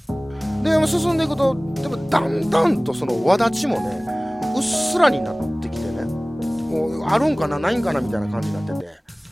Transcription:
0.09 C#2
0.42 G#2
0.75 C#3
1.09 G#3
1.43 E3
1.77 C#3
2.11 E3
2.43 G#3
2.76 B2
3.07 F#3
3.40 A3
3.73 F#4 G#5
4.07 D#4 F#5
4.41 A3 F#5
4.73 D#4 D#5
5.06 F#4 C#5
5.40 D#2
5.72 A#2
6.05 D#3
6.39 A#3
6.71 G3
7.05 D#3
7.37 G3
7.70 A#3
8.03 G#2
8.36 D#3
8.68 C#4

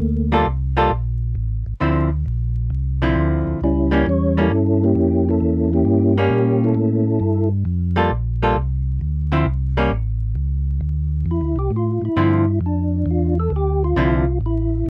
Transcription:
Already playing: A3 A#3
0.00 D2
0.32 G3 A#3 F4 A4
0.46 C2
0.77 G3 A#3 F4 A4
0.90 A#1
1.35 A1
1.66 A1
1.80 D2 D3 F3 C4 E4
2.26 A#1
2.70 C2
3.02 D3 F3 C4 E4
3.16 D2
3.47 D2
3.61 C#2 G3 C#4 E4
3.91 G3 A#3 C#4 E4
4.07 E2 C#5
4.37 G3 A#3 C#4 E4
4.41 A4
4.51 G2
4.83 A#3 C#4 G4
4.95 F2
5.29 C#4 E4 A4
5.40 E2
5.73 A#3 C#4 G4
5.85 G2
6.18 G3 A#3 C#4 G4
6.30 A#2
6.64 C#4 E4 A4
6.75 A2
7.20 G2
7.65 F2
7.96 G3 A#3 F4 A4
8.10 A#1
8.43 G3 A#3 F4 A4
8.55 C2
9.01 D2
9.32 D3 F3 C4 E4
9.45 C2
9.77 G3 A#3 C#4
9.91 A1
10.35 C#2
10.80 D2
11.26 E2
11.31 E4
11.41 D2
11.56 C2 G4
11.71 A2
11.76 F4
12.01 A2 E4
12.16 G2 D3 F3 C4 E4
12.60 F2
12.66 D4
13.06 E2
13.11 F4
13.40 A4
13.50 D2
13.56 G4
13.84 F4
13.96 C2 D3 F3 C4 E4
14.41 A1
14.46 E4

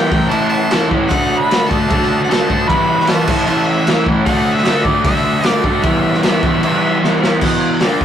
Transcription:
Already playing: E3 G3 B3 E4 G5
0.10 A2 E3 A3 C#4 E4, kick
0.29 A2 E3 A3 C#4 E4 A5, crash
0.49 A5
0.70 A2 E3 A3 C#4 E4, snare, crash
0.89 A2 E3 A3 C#4 E4, kick
1.08 D3 A3 D4 F#5, kick, crash
1.13 F#4
1.39 B5
1.50 D3 A3 D4 F#4, snare, crash
1.68 D3 A3 D4 F#4 A5, kick
1.89 D3 A3 D4 F#4, kick, crash
2.03 snare
2.24 D3 F#5
2.29 A3 D4 F#4 A5, snare, crash
2.47 D3 A3 D4 F#4, kick
2.67 E3 G3 B3 E4 B5, kick, crash
3.00 snare
3.06 E3 G3 B3 E4 A5, snare, crash
3.27 A2 E3 A3 C#4, kick, crash
3.31 E4
3.46 A2 E3 A3 C#4 E4 A5, crash
3.66 E5
3.87 A2 E3 A3 C#4 E4, snare, crash
4.06 A2 E3 A3 C#4 E4, kick
4.25 D3 A3 D4 F#4 F#5, kick, crash
4.53 E5
4.58 snare
4.65 D3 A3 D4 F#4, snare, crash
4.85 D3 A3 D4 F#4 D5, kick
5.04 D3 A3 D4 E5, kick, crash
5.08 F#4
5.16 snare
5.43 D3 A3 D5, snare, crash
5.48 D4 F#4
5.64 D3 A3 D4 F#4 D5, kick
5.83 E3 G3 B3 E4 E5, kick, crash
6.14 snare
6.23 E3 G3 B3 E4 E5, snare, crash
6.43 E3 G3 B3 E4, kick
6.62 E3 G3 B3 E4 E5, crash
7.02 E3 G3 B3 E4, snare
7.21 E3 G3 B3 E4, snare
7.41 E2 B2 E3, kick, crash
7.80 D3 A3 D4, snare, open hi-hat
8.01 E2 B2, kick

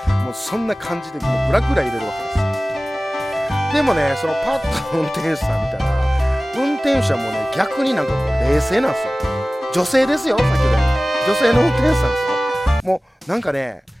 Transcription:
0.07 G2 E4 G4 C5 E5
0.46 E4 G4 C5 E5
0.84 E4 G4 C5 E5
1.22 C2 D4 G4 C5 E5
1.61 D4 G4 C5 E5 G5
1.81 G4 C5 E5
1.98 D4 G4 C5 E5 F5
2.19 G4 C5 E5
2.35 G2 D4 G4 C5 E5
2.74 D4 G4 C5 D5 E5
2.94 G4 C5 E5
3.13 D4 G4 C5 E5
3.33 E5
3.50 G1 D4 G4 B4 D5 G5
3.70 A5
3.87 D4 G4 B4 D5 G5
4.07 G4 B4 D5 F5
4.27 D4 G4 B4 D5 E5
4.48 G4 B4 D5
4.63 D2 D4 G4 B4 D5
4.84 C5
5.03 D4 G4 B4 D5
5.24 G4 B4 D5
5.41 A1 D4 G4 B4 D5 E5
5.62 B1 G4 B4 D5
5.80 C2 E4 G4 C5 E5 G5
6.00 G5
6.19 E4 G4 C5 E5
6.40 F5
6.56 E4 G4 C5 E5 G5
6.78 E5
6.94 G2 E4 G4 C5 E5
7.15 F5
7.32 E4 G4 C5 E5
7.52 G4 C5 D5 E5
7.70 E4 G4 C5 E5
7.90 G4 C5 E5
8.08 C2 E4 G4 A4 C5 E5
8.28 E5
8.45 E4 G4 C5 E5
8.73 F5
8.85 E4 G4 C5 E5
9.06 G4 C5 E5
9.23 G2 E4 G4 C5 E5
9.61 E4 G4 C5 E5
9.84 F4
10.01 E4 G4 C5 E5
10.24 E4
10.38 C2 D#4 G4 B4 C5
10.42 D5
10.59 C5
10.73 D#4 G5
10.77 G4 C5 D#5 F5
10.99 D#5
11.14 D#4 G4 C5 D#5
11.53 B1 D4 G4 B4 D5
11.74 C5
11.91 D4 G4 B4 D5
12.11 G4 B4 D5
12.27 D4 G4 B4 D5
12.49 G4 B4 D5
12.66 D2 D4 G#4 D5 F5

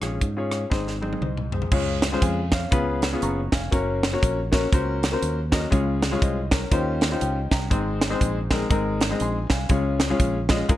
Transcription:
Already playing: G#2
0.01 A#1 C#4 F4 G#4 C#5, cross-stick, closed hi-hat
0.21 G#2, kick, closed hi-hat
0.37 C#4 F4 G#4 C#5
0.52 cross-stick, closed hi-hat
0.70 G#1 G#2 C4 D#4 G#4 C5, kick, snare
0.87 snare
1.01 C4 D#4 G#4 C5, high tom
1.13 high tom
1.21 C2 C5 D#5, mid tom
1.37 mid tom
1.52 G#4 C5, floor tom
1.62 floor tom
1.71 C#2 C#3 G#3 C#4 F4 G#4 C#5, kick, crash
2.02 snare, closed hi-hat
2.12 G#3 C#4 F4 G#4 C5
2.22 F2 F5 G#5, kick, closed hi-hat
2.52 C#5 F5, kick, snare, closed hi-hat
2.71 C#2 C#3 B3 C#4 F4 G#4 B4, kick, closed hi-hat
3.02 snare, closed hi-hat
3.13 B3 C#4 F4 G#4 C#5
3.22 F#1 A#5 C#6, closed hi-hat
3.52 F1 F5 G#5, kick, snare, closed hi-hat
3.71 F#1 A#3 C#4 F#4 A#4 C#5, kick, closed hi-hat
4.03 snare, closed hi-hat
4.13 A#3 C#4 F#4 A#4 C#5
4.23 A#1, kick, closed hi-hat
4.51 A#3 C#4 F#4 A#4 C#5, kick, snare, closed hi-hat
4.72 C#2 A#3 C#4 F#4 A#4 C5, kick, closed hi-hat
5.03 snare, closed hi-hat
5.12 A#3 C#4 F#4 A#4 C5
5.22 D#2, closed hi-hat
5.52 A#3 C#4 F#4 A#4 D#5, kick, snare, closed hi-hat
5.71 C#2 C#3 G#3 C#4 F4 G#4 C#5, kick, closed hi-hat
6.03 snare, closed hi-hat
6.11 G#3 C#4 F4 G#4 C#5
6.22 C2 C5 D#5, kick, closed hi-hat
6.51 A#4 C#5, kick, snare, closed hi-hat
6.71 D#2 D#3 C#4 D#4 F4 G4 C5, kick, closed hi-hat
7.01 snare, closed hi-hat
7.11 C#4 D#4 F4 G4 C5
7.21 C#2 D#5 G5, closed hi-hat
7.51 C2 G5 A#5, kick, snare, closed hi-hat
7.70 G#1 G#2 G#3 C4 D#4 G#4 C5, kick, closed hi-hat
8.01 snare, closed hi-hat
8.10 G#3 C4 D#4 G#4 C5
8.21 A#1, kick, closed hi-hat
8.51 G#3 C4 D#4 G#4 A#4, kick, snare, closed hi-hat
8.70 G#1 G#3 C4 D#4 G#4 A#4, kick, closed hi-hat
9.01 snare, closed hi-hat
9.10 G#3 C4 D#4 G#4 D#5
9.20 A#1 G#5 C6, closed hi-hat
9.50 C2 F5 G#5, kick, snare, closed hi-hat
9.69 C#2 C#3 G#3 C#4 F4 G#4 C#5, kick, closed hi-hat
10.00 snare, closed hi-hat
10.10 G#3 C#4 F4 G#4 C#5
10.20 A#1, kick, closed hi-hat
10.49 G#3 C#4 F4 G#4 D#5, kick, snare, closed hi-hat
10.69 G#1 G#3 C#4 F4 G#4 A#4, kick, closed hi-hat

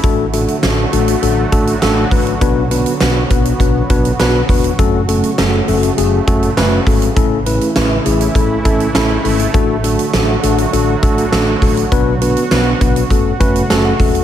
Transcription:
0.03 A1 D3 F#3 A3 D4 F#4 A4, kick, closed hi-hat
0.33 A3 D4 F#4 A4, closed hi-hat
0.48 closed hi-hat
0.63 A1 A3 D4 F#4 A4, snare, closed hi-hat
0.93 A1 A3 D4 F#4 A4, closed hi-hat
1.08 closed hi-hat
1.22 A1 A3 D4 F#4 A4, closed hi-hat
1.52 A1 A3 D4 F#4 A4, kick, closed hi-hat
1.67 closed hi-hat
1.82 A1 A3 D4 F#4 A4, snare, closed hi-hat
2.11 A1 A3 D4 F#4 B4, kick, open hi-hat
2.27 closed hi-hat
2.41 B1 B3 D4 F#4 B4, kick, closed hi-hat
2.71 B3 D4 F#4 B4, closed hi-hat
2.86 closed hi-hat
3.00 B1 B3 D4 F#4 B4, snare, closed hi-hat
3.30 B1 B3 D4 F#4 B4, kick, closed hi-hat
3.45 closed hi-hat
3.60 B1 B3 D4 F#4 B4, kick, closed hi-hat
3.90 B1 B3 D4 F#4 B4, kick, closed hi-hat
4.05 closed hi-hat
4.20 B1 B3 D4 F#4 B4, snare, closed hi-hat
4.49 E1 B3 D4 F#4 B4, kick, open hi-hat
4.64 closed hi-hat
4.79 F#1 C#3 A3 C#4 F#4 A4, kick, closed hi-hat
5.08 A3 C#4 F#4 A4, closed hi-hat
5.23 closed hi-hat
5.38 F#1 A3 C#4 F#4 A4, snare, closed hi-hat
5.68 F#1 A3 C#4 F#4 A4, open hi-hat
5.83 closed hi-hat
5.98 F#1 A3 C#4 F#4 G#4, closed hi-hat
6.27 F#1 A3 C#4 F#4 A4, kick, closed hi-hat
6.43 closed hi-hat
6.57 F#1 A3 C#4 F#4 B4, snare, closed hi-hat
6.87 G#1 A3 C#4 F#4 A4, kick, open hi-hat
7.02 closed hi-hat
7.16 A1 E3 A3 C#4 E4 A4, kick, closed hi-hat
7.46 A3 C#4 E4 B4, closed hi-hat
7.61 closed hi-hat
7.76 A1 A3 C#4 E4 B4, snare, closed hi-hat
8.06 A1 A3 C#4 E4 G#4, closed hi-hat
8.21 closed hi-hat
8.35 A1 A3 C#4 E4 A4, kick, closed hi-hat
8.65 A1 A3 C#4 E4 A4, kick, closed hi-hat
8.80 closed hi-hat
8.95 A1 A3 C#4 E4 A4, snare, closed hi-hat
9.24 G#1 A3 C#4 E4 A4, open hi-hat
9.39 closed hi-hat
9.54 A1 D3 F#3 A3 D4 F#4 A4, kick, closed hi-hat
9.84 A3 D4 F#4 A4, closed hi-hat
9.99 closed hi-hat
10.14 A1 A3 D4 F#4 A4, snare, closed hi-hat
10.43 A1 A3 D4 F#4 A4, closed hi-hat
10.58 closed hi-hat
10.73 A1 A3 D4 F#4 A4, closed hi-hat
11.03 A1 A3 D4 F#4 A4, kick, closed hi-hat
11.18 closed hi-hat
11.32 A1 A3 D4 F#4 A4, snare, closed hi-hat
11.62 A1 A3 D4 F#4 A4, kick, open hi-hat
11.77 closed hi-hat
11.92 B1 B3 D4 F#4 B4, kick, closed hi-hat
12.21 B3 D4 F#4 B4, closed hi-hat
12.37 closed hi-hat
12.51 B1 B3 D4 F#4 B4, snare, closed hi-hat
12.81 B1 B3 D4 F#4 B4, kick, closed hi-hat
12.96 closed hi-hat
13.10 F#1 C#3 A3 C#4 F#4 A4, kick, closed hi-hat
13.40 F#1 A3 C#4 F#4 B4, kick, closed hi-hat
13.55 closed hi-hat
13.70 F#1 A3 C#4 F#4 A4 A5, snare, closed hi-hat
13.85 F#5
14.00 E1 A3 C#4 F#4 A4, kick, open hi-hat
14.15 closed hi-hat

